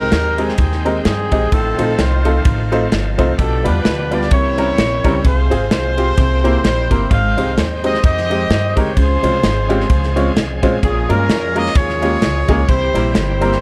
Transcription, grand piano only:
Already playing: G#2
0.38 G#3 C4 D#4 G4 A#4
0.85 G#3 C4 D#4 G4 A#4
1.32 G#3 C4 D#4 G4 D#5
1.52 A2
1.78 A3 C4 D#4 F4 C5
2.25 A3 C4 D#4 F4 A4
2.72 A3 C4 D#4 F4 C5
3.18 A3 C4 D#4 F4 C5
3.38 B2
3.64 G3 B3 D4 F4 B4
4.11 G3 B3 D4 F4 B4
4.31 C3
4.58 G3 C4 C#4 E4 A#4
5.04 G3 C4 C#4 E4 A#4
5.24 C3
5.50 C4 F4 G#4
5.97 C4 F4 G4
6.18 C3
6.44 A#3 C4 E4 G4 C5
6.90 A#3 C4 E4 G4 A#4
7.11 G#2
7.37 G#3 C4 D#4 G4 C5
7.84 G#3 C4 D#4 G4 C5
8.30 G#3 C4 D#4 G4 D#5
8.76 G#3 C4 D#4 G4 A#4
8.96 C#3
9.23 G#3 C4 C#4 F4 C5
9.69 G#3 C4 C#4 F4 G4
10.16 G#3 C4 C#4 F4 C#5
10.63 G#3 C4 C#4 F4 C5
10.83 A#2
11.09 G#3 A#3 C#4 F4 A#4
11.55 G#3 A#3 C#4 F4 A#4
12.02 G#3 A#3 C#4 F4 G4
12.48 G#3 A#3 C#4 F4 G#4
12.69 C3
12.94 G3 A#3 C4 E4 A#4
13.41 G3 A#3 C4 E4 A#4

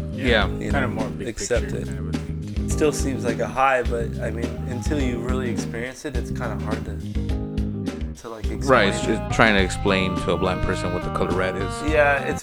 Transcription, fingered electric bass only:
0.00 D#2
0.12 G#2
0.28 G#2
0.41 G#1
0.71 G#2
0.97 D#2
1.70 C2
1.99 D#2
2.29 D#2
2.43 G#2
2.57 G#2
2.70 G#1
2.99 G#2
3.29 D#2
4.00 C2
4.29 D#2
4.58 D#2
4.70 G#2
4.86 G#2
5.00 G#1
5.29 G#2
5.58 D#2
6.30 C2
6.59 D#2
6.87 D#2
7.02 G#2
7.15 G#2
7.29 G#1
7.57 G#2
7.87 D#2
8.59 C2
8.73 C2
9.02 A#1
9.29 G#1
9.58 G#1
10.00 D#2
10.29 D#2
10.59 G#1
11.02 D#2
11.30 G#1
11.59 G1
11.88 G#1
12.32 F2

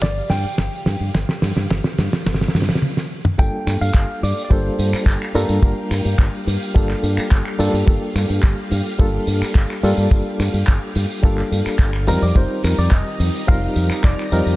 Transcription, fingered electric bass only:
0.02 G1
0.30 G2
0.44 muted fingered electric bass stroke
0.58 G1
0.86 G2
1.01 G2
1.14 G1
1.42 G2
1.57 G2
1.70 G1
1.98 G2
2.27 G1
2.55 G2
2.69 muted fingered electric bass stroke
3.39 G1
3.67 G2
3.81 G2
3.94 G1
4.23 G2
4.51 G1
4.79 G2
4.93 muted fingered electric bass stroke
5.06 G1
5.35 G2
5.49 G2
5.63 G1
5.91 G2
6.05 G2
6.19 G1
6.47 G2
6.76 G1
7.03 G2
7.18 muted fingered electric bass stroke
7.32 G1
7.59 G2
7.74 G2
7.88 G1
8.15 G2
8.30 G2
8.44 G1
8.71 G2
8.99 G1
9.27 G2
9.42 muted fingered electric bass stroke
9.55 G1
9.83 G2
9.98 G2
10.11 G1
10.40 G2
10.54 G2
10.68 G1
10.96 G2
11.23 G1
11.52 G2
11.66 muted fingered electric bass stroke
11.79 G1
12.08 F2
12.22 F2
12.36 F1
12.64 F2
12.78 F2
12.92 F1
13.20 F2
13.49 F1
13.76 F2
13.90 muted fingered electric bass stroke
14.04 F1
14.32 F2
14.46 F2

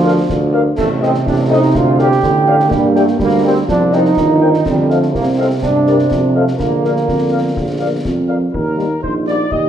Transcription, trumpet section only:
0.04 F5
0.53 F5
1.02 D#5
1.51 D#5
1.99 F5
2.48 F5
2.95 G5
3.45 G5
3.93 G5
4.41 G5
4.90 F5
5.38 F5
5.87 D5
6.35 F5
6.84 F5
7.31 F5
7.79 F5
8.28 F5
8.53 A#4
9.03 C5
9.27 D5
9.51 D#5

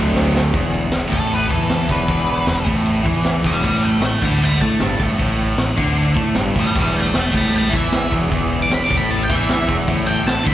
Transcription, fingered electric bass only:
Already playing: D2
0.15 D2
0.54 E1
0.92 E1
1.12 A1
1.51 E2
1.90 E1
2.09 E1
2.48 E1
2.67 A1
3.06 E2
3.45 E1
3.64 A1
4.03 A1
4.22 D2
4.62 A2
4.81 G1
5.00 A1
5.20 A1
5.58 A1
5.78 D2
6.17 A2
6.36 G1
6.56 A1
6.76 E1
7.15 E1
7.35 A1
7.74 E2
8.13 E1
8.32 E1
8.71 E1
8.91 A1
9.30 E2
9.69 E1
9.88 A1
10.26 A1
10.47 D2

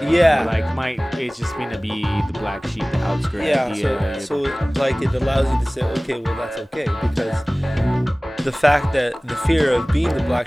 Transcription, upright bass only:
0.08 E2
0.22 D2
0.39 D#2
0.52 E2
0.98 muted upright bass stroke
1.73 F#2
2.03 G#2
2.19 E2
2.33 B1
2.64 A1
2.80 A#1
2.94 B1
3.40 muted upright bass stroke
4.45 muted upright bass stroke
4.61 D2
4.91 E2
5.05 A1
5.22 A#1
5.35 B1
5.81 muted upright bass stroke
6.86 muted upright bass stroke
7.03 D2
7.33 muted upright bass stroke
7.48 F#1
7.77 B1
8.24 muted upright bass stroke
9.29 muted upright bass stroke
9.45 D2
9.75 E2
9.89 D2
10.05 D#2
10.19 E2

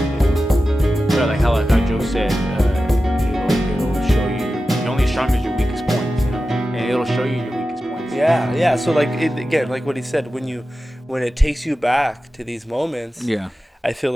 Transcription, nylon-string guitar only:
Already playing: C#3 E3 C#4 D#4 G#4
0.21 E3 C#4 D#4 G#4
0.36 C#4 D#4 G#4
0.66 C#4 D#4 G#4
0.81 E3 C#4 D#4 G#4
0.96 C#4 D#4 G#4
1.11 C#3 E3 C#4 D#4 G#4
1.56 C#4 D#4 G#4
1.70 F#2 C#3 F#3 A#3 C#4 F#4
2.00 F#3 A#3 C#4 F#4
2.15 F#3 A#3 C#4 F#4
2.30 F#2 C#3 F#3 A#3 C#4 F#4
2.59 F#3 A#3 C#4 F#4
2.75 F#3 A#3 C#4 F#4
3.04 F#3 A#3 C#4 F#4
3.19 F#3 A#3 C#4 F#4
3.34 F#3 A#3 C#4 F#4
3.49 F#2 C#3 F#3 A#3 C#4 F#4
3.94 F#3 A#3 C#4 F#4
4.08 B2 G#3 B3 D#4 F#4
4.38 G#3 B3 D#4 F#4
4.53 B3 D#4 F#4
4.69 B2 G#3 B3 D#4 F#4
4.98 G#3 B3 D#4 F#4
5.13 B3 D#4 F#4
5.44 B3 D#4 F#4
5.58 G#3 B3 D#4 F#4
5.73 B3 D#4 F#4
5.87 B2 G#3 B3 D#4 F#4
6.33 B3 D#4 F#4
6.48 B2 G3 B3 E4 F#4
6.78 G3 B3 E4 F#4
6.93 B3 E4 F#4
7.07 B2 G3 B3 E4 F#4
7.37 G3 B3 E4 F#4
7.52 B3 E4 F#4
7.81 B3 E4 F#4
7.96 G3 B3 E4 F#4
8.11 B3 E4 F#4
8.26 B2 G3 B3 E4 F#4
8.71 B3 E4 F#4
8.85 B2 G#3
8.89 B3 D#4 F#4

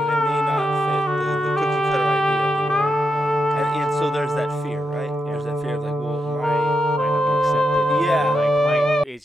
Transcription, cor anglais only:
Already playing: A#4
0.09 A#4
0.22 A4
0.58 G4
1.07 F#4
1.57 G4
2.69 G#4
2.88 A4
6.42 A#4
6.98 C5
8.35 D5

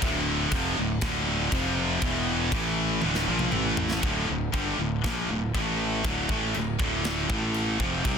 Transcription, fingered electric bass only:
0.02 D1
0.51 F1
0.79 D1
1.02 D1
1.52 F1
2.03 E1
2.52 A1
3.03 D1
3.28 A#1
3.53 A1
4.03 D1
4.29 D1
4.53 G1
4.79 D1
5.04 A#1
5.28 D1
5.55 A1
6.04 D1
6.29 A1
6.54 D1
6.80 D1
7.30 A1
7.79 F1
8.05 C2

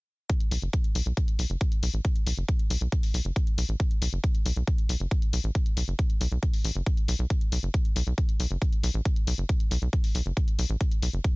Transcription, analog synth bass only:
0.51 B1
0.62 F#1
0.95 B1
1.06 B1
1.39 B1
1.50 F#1
1.83 B1
1.94 A1
2.27 B1
2.38 F#1
2.70 B1
2.81 B1
3.14 B1
3.25 F#1
3.58 B1
3.69 A1
4.02 B1
4.13 F#1
4.46 B1
4.57 B1
4.89 B1
5.00 F#1
5.33 B1
5.44 A1
5.77 B1
5.88 F#1
6.21 B1
6.32 B1
6.65 A1
6.76 F#1
7.08 B1
7.19 B1
7.52 B1
7.63 F#1
7.96 B1
8.07 B1
8.40 B1
8.51 F#1
8.84 B1
8.94 A1
9.27 B1
9.38 F#1
9.71 B1
9.82 B1
10.15 B1
10.26 F#1
10.59 B1
10.70 A1
11.03 B1
11.14 F#1

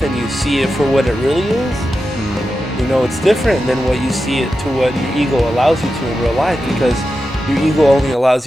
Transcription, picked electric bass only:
0.00 C#2
0.42 G#1
1.07 C#2
1.51 F1
1.72 G1
1.93 G#1
2.59 C2
2.80 D#2
3.45 F#1
3.88 C#2
4.52 F#1
5.18 A#1
5.40 D#1
6.04 G1
6.27 A#1
6.91 C#2
7.35 G#1
7.99 C#2

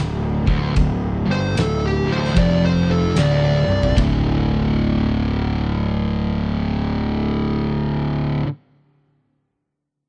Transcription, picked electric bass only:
Already playing: D1
0.48 D1
0.77 D1
1.27 G1
1.57 D1
2.07 D1
2.37 F1
3.16 D1
3.67 C2
3.98 D1

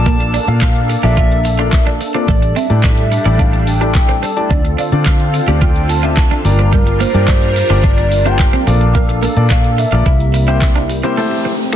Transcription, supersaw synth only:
Already playing: A#3 D4 A4
2.28 G3 D4
4.51 C4
6.45 G3 D4 A#4
8.67 A#3 A4
10.06 C3 G3 E4
11.17 A3 C4 G4

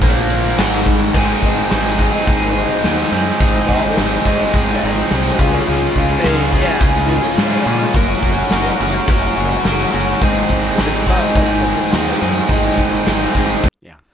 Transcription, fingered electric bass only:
0.02 A#1
0.58 G#1
1.15 G#1
1.42 G#1
1.71 G#1
2.27 G#1
2.84 D#2
3.11 F#2
3.41 G#1
3.69 G#1
3.98 G#1
4.25 G#1
4.54 G#1
4.83 G#1
5.11 C2
5.39 C#2
5.68 C#2
5.96 C#2
6.25 C#2
6.81 C#2
7.38 G#2
7.66 A#2
7.95 F#1
8.23 F#1
8.51 F#1
8.80 F#1
9.08 F#1
9.37 F#1
9.65 F#1
9.94 F#1
10.22 G#1
10.50 G#1
10.79 G#1
11.35 G#1
11.93 D#2
12.22 F#2
12.50 G#1
12.78 G#1
13.07 G#1
13.35 G#1
13.64 G#1

